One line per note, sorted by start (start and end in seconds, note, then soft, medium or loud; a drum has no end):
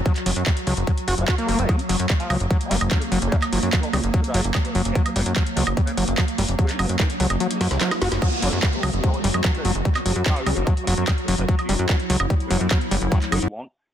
0.00 8.21 F#3 medium
0.00 1.71 F#4 medium
0.06 0.13 F#3 medium
0.06 kick loud
0.06 closed hi-hat medium
0.16 clap soft
0.16 closed hi-hat medium
0.26 0.33 F#1 loud
0.26 0.30 F#3 loud
0.26 open hi-hat loud
0.36 0.43 F#2 medium
0.36 closed hi-hat medium
0.46 0.51 G3 loud
0.46 kick loud
0.46 clap loud
0.46 closed hi-hat medium
0.57 closed hi-hat medium
0.67 0.74 C#2 medium
0.67 0.74 F#3 medium
0.67 open hi-hat loud
0.77 0.84 F#1 medium
0.77 closed hi-hat medium
0.87 0.91 F#3 loud
0.87 kick loud
0.87 closed hi-hat medium
0.97 closed hi-hat medium
1.08 1.15 F#1 loud
1.08 1.15 F#4 medium
1.08 open hi-hat loud
1.18 1.25 F#1 medium
1.18 closed hi-hat medium
1.28 1.35 F#4 medium
1.28 kick loud
1.28 clap loud
1.28 closed hi-hat medium
1.38 1.48 A#3 medium
1.38 closed hi-hat medium
1.48 1.55 F#1 medium
1.48 1.58 A#3 medium
1.48 open hi-hat medium
1.59 1.66 F#1 medium
1.59 closed hi-hat medium
1.69 1.76 F#3 medium
1.69 8.24 A#3 medium
1.69 kick loud
1.69 closed hi-hat medium
1.69 high woodblock soft
1.79 closed hi-hat medium
1.89 1.96 F#1 medium
1.89 1.96 F#3 medium
1.89 open hi-hat loud
2.00 2.06 F#2 medium
2.00 closed hi-hat medium
2.10 2.14 G3 loud
2.10 kick loud
2.10 clap loud
2.10 closed hi-hat medium
2.20 closed hi-hat medium
2.30 2.37 C#2 medium
2.30 2.37 F#3 medium
2.30 open hi-hat medium
2.30 high woodblock medium
2.40 2.47 F#1 medium
2.40 closed hi-hat medium
2.50 2.57 F#3 medium
2.50 kick loud
2.50 closed hi-hat medium
2.61 closed hi-hat medium
2.71 2.78 F#1 loud
2.71 2.75 G3 loud
2.71 open hi-hat loud
2.81 2.88 F#1 medium
2.81 closed hi-hat medium
2.81 high woodblock soft
2.91 2.98 F#3 medium
2.91 kick loud
2.91 clap loud
2.91 closed hi-hat medium
3.02 closed hi-hat medium
3.12 3.19 F#1 medium
3.12 3.19 F#3 medium
3.12 open hi-hat medium
3.22 3.29 F#1 medium
3.22 closed hi-hat medium
3.32 3.36 G3 loud
3.32 kick loud
3.32 closed hi-hat medium
3.42 clap soft
3.42 closed hi-hat medium
3.42 high woodblock medium
3.53 3.59 F#1 loud
3.53 3.59 F#3 medium
3.53 open hi-hat loud
3.63 3.70 F#2 medium
3.63 closed hi-hat medium
3.73 3.80 F#3 medium
3.73 kick loud
3.73 clap loud
3.73 closed hi-hat medium
3.83 closed hi-hat medium
3.93 4.00 C#2 medium
3.93 3.98 G3 loud
3.93 open hi-hat medium
3.93 high woodblock soft
4.04 4.11 F#1 medium
4.04 closed hi-hat medium
4.14 4.21 F#3 medium
4.14 kick loud
4.14 closed hi-hat medium
4.24 closed hi-hat medium
4.34 4.41 F#1 loud
4.34 4.41 F#3 medium
4.34 open hi-hat loud
4.44 4.51 F#1 medium
4.44 closed hi-hat medium
4.55 4.59 G3 loud
4.55 kick loud
4.55 clap loud
4.55 closed hi-hat medium
4.55 high woodblock medium
4.65 closed hi-hat medium
4.75 4.82 F#1 loud
4.75 4.82 F#3 medium
4.75 open hi-hat medium
4.85 4.92 F#1 medium
4.85 closed hi-hat medium
4.95 5.02 F#3 medium
4.95 kick loud
4.95 closed hi-hat medium
4.95 riser medium
5.06 closed hi-hat medium
5.06 high woodblock soft
5.16 5.23 F#1 loud
5.16 5.20 G3 loud
5.16 open hi-hat loud
5.26 5.33 F#2 medium
5.26 closed hi-hat medium
5.36 5.43 F#3 medium
5.36 kick loud
5.36 clap loud
5.36 closed hi-hat medium
5.46 closed hi-hat medium
5.57 5.64 C#2 medium
5.57 5.64 F#3 medium
5.57 open hi-hat medium
5.67 5.74 F#1 medium
5.67 high woodblock medium
5.77 5.81 G3 loud
5.77 kick loud
5.77 closed hi-hat medium
5.87 closed hi-hat medium
5.97 6.04 F#1 loud
5.97 6.04 F#3 medium
5.97 open hi-hat loud
6.08 6.15 F#1 medium
6.08 closed hi-hat medium
6.18 6.25 F#3 medium
6.18 kick loud
6.18 clap loud
6.18 closed hi-hat medium
6.18 high woodblock soft
6.28 closed hi-hat medium
6.38 6.45 F#1 loud
6.38 6.42 G3 loud
6.38 open hi-hat medium
6.49 6.55 F#1 medium
6.49 closed hi-hat medium
6.59 6.66 F#3 medium
6.59 kick loud
6.59 closed hi-hat medium
6.69 clap soft
6.69 closed hi-hat medium
6.79 6.86 F#1 medium
6.79 6.86 F#3 medium
6.79 open hi-hat loud
6.79 high woodblock medium
6.89 6.96 F#2 medium
6.89 closed hi-hat medium
7.00 7.04 G3 loud
7.00 kick loud
7.00 clap loud
7.00 closed hi-hat medium
7.10 closed hi-hat medium
7.20 7.27 C#2 loud
7.20 7.27 F#3 medium
7.20 open hi-hat medium
7.30 7.37 F#1 medium
7.30 closed hi-hat medium
7.30 high woodblock soft
7.40 7.47 F#3 medium
7.40 closed hi-hat medium
7.51 closed hi-hat medium
7.61 7.68 F#2 loud
7.61 7.68 F#3 medium
7.61 snare medium
7.61 open hi-hat loud
7.71 7.78 C#2 medium
7.71 snare medium
7.71 closed hi-hat medium
7.81 7.91 F#3 loud
7.81 snare medium
7.81 clap loud
7.81 closed hi-hat medium
7.91 snare medium
7.91 closed hi-hat medium
7.91 high woodblock medium
8.02 8.09 F#1 loud
8.02 8.08 F#4 loud
8.02 snare loud
8.02 open hi-hat medium
8.12 8.19 F#1 medium
8.12 snare medium
8.12 closed hi-hat medium
8.22 8.29 F#3 medium
8.22 13.48 F#3 medium
8.22 11.51 F#4 medium
8.22 kick loud
8.22 closed hi-hat medium
8.22 crash loud
8.22 downlifter medium
8.22 high woodblock soft
8.32 closed hi-hat soft
8.42 8.49 F#1 loud
8.42 8.49 F#3 medium
8.42 open hi-hat loud
8.53 8.60 F#2 medium
8.53 closed hi-hat soft
8.63 8.67 G3 loud
8.63 kick loud
8.63 clap loud
8.63 closed hi-hat medium
8.73 closed hi-hat soft
8.83 8.90 C#2 medium
8.83 8.90 F#3 medium
8.83 open hi-hat medium
8.83 high woodblock medium
8.93 9.00 F#1 medium
8.93 closed hi-hat soft
9.04 9.11 F#3 medium
9.04 kick loud
9.04 closed hi-hat medium
9.14 closed hi-hat soft
9.24 9.31 F#1 loud
9.24 9.28 G3 loud
9.24 open hi-hat loud
9.34 9.41 F#2 medium
9.34 closed hi-hat soft
9.34 high woodblock soft
9.44 9.51 F#3 medium
9.44 kick loud
9.44 clap loud
9.44 closed hi-hat medium
9.55 closed hi-hat soft
9.65 9.72 F#1 loud
9.65 9.72 F#3 medium
9.65 open hi-hat loud
9.75 9.82 F#1 medium
9.75 closed hi-hat soft
9.85 9.89 G3 loud
9.85 kick loud
9.85 closed hi-hat medium
9.95 clap soft
9.95 closed hi-hat soft
9.95 high woodblock medium
10.06 10.13 F#1 loud
10.06 10.13 F#3 medium
10.06 open hi-hat loud
10.16 10.23 F#2 medium
10.16 closed hi-hat soft
10.26 10.33 F#3 medium
10.26 kick loud
10.26 clap loud
10.26 closed hi-hat medium
10.36 closed hi-hat soft
10.46 10.53 C#2 medium
10.46 10.51 G3 loud
10.46 open hi-hat loud
10.46 high woodblock soft
10.57 10.64 F#1 medium
10.57 closed hi-hat soft
10.67 10.74 F#3 medium
10.67 kick loud
10.67 closed hi-hat medium
10.77 closed hi-hat soft
10.87 10.94 F#1 loud
10.87 10.94 F#3 medium
10.87 open hi-hat loud
10.98 11.04 F#2 medium
10.98 closed hi-hat soft
11.08 11.12 G3 loud
11.08 kick loud
11.08 clap loud
11.08 closed hi-hat medium
11.08 high woodblock medium
11.18 closed hi-hat soft
11.28 11.35 F#1 loud
11.28 11.35 F#3 medium
11.28 open hi-hat loud
11.38 11.45 F#1 medium
11.38 closed hi-hat soft
11.48 11.55 F#3 medium
11.48 13.48 E4 medium
11.48 kick loud
11.48 closed hi-hat medium
11.59 closed hi-hat soft
11.59 high woodblock soft
11.69 11.76 F#1 loud
11.69 11.73 G3 loud
11.69 open hi-hat loud
11.79 11.86 F#2 medium
11.79 closed hi-hat soft
11.89 11.96 F#3 medium
11.89 kick loud
11.89 clap loud
11.89 closed hi-hat medium
12.00 closed hi-hat soft
12.10 12.17 C#2 medium
12.10 12.17 F#3 medium
12.10 open hi-hat loud
12.20 12.27 F#1 medium
12.20 closed hi-hat soft
12.20 high woodblock medium
12.30 12.34 G3 loud
12.30 kick loud
12.30 closed hi-hat medium
12.40 closed hi-hat soft
12.51 12.57 F#1 loud
12.51 12.57 F#3 medium
12.51 open hi-hat loud
12.61 12.68 F#2 medium
12.61 closed hi-hat soft
12.71 12.78 F#3 medium
12.71 kick loud
12.71 clap loud
12.71 closed hi-hat medium
12.71 high woodblock soft
12.81 closed hi-hat soft
12.91 12.98 F#1 loud
12.91 12.96 G3 loud
12.91 open hi-hat loud
13.02 13.08 F#1 medium
13.02 closed hi-hat soft
13.12 13.19 F#3 medium
13.12 kick loud
13.12 closed hi-hat medium
13.22 clap soft
13.22 closed hi-hat soft
13.32 13.39 F#1 loud
13.32 13.39 F#3 medium
13.32 open hi-hat loud
13.32 high woodblock medium
13.42 13.48 F#2 medium
13.42 closed hi-hat soft